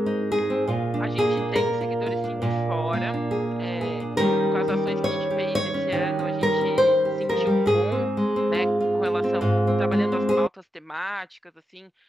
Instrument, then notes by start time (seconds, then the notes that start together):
nylon-string guitar
Already playing: G#2 G#3 C4 A#4
0.06 D#4
0.32 G#4
0.50 C4
0.68 A#2 F4
0.94 D4
1.18 A#3 G#4
1.37 D4
1.56 A#4
1.81 F4
2.06 F4
2.24 D4
2.42 A#2 F4
2.93 A#3
3.14 D4
3.31 G#4
3.81 G#4
4.00 D4
4.17 D#3 G3 C#4 G4 A#4
4.68 G3
4.87 C#4
5.04 C#5
5.30 G4
5.55 C#5
5.74 C#4
5.92 D#3 G4
6.19 C#4
6.41 G3 A#4
6.61 C#4
6.78 C5
7.05 G4
7.29 F3 A#4
7.47 G3
7.66 G#2 G#4
7.92 C4
8.17 G#3
8.36 C4
8.55 F4
8.81 F4
9.06 F4
9.24 C4
9.41 G#2 F4
9.67 C4
9.92 G#3
10.12 C4
10.29 G#4 C5